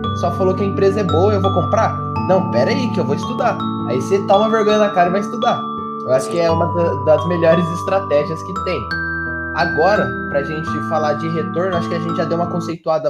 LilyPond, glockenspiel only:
\new Staff \with { instrumentName = "Glockenspiel" } { \time 6/8 \key d \major \tempo 4. = 56 d'''4 r8 e'''8 d'''4 | a''4. cis'''8 e'''4 | d'''8 e'''4 d'''4. | b''4 cis'''8 d'''4. |
e'''8 g'''4 g'''8 e'''4 | d'''4. cis'''8 e'''4 | }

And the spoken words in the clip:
só falou que a empresa é boa, eu vou comprar? Não, pera aí, que eu vou estudar. Aí você toma vergonha na cara e vai estudar. Eu acho Sim. que é uma das melhores estratégias que tem. Agora, para a gente falar de retorno, acho que a gente já deu uma conceituada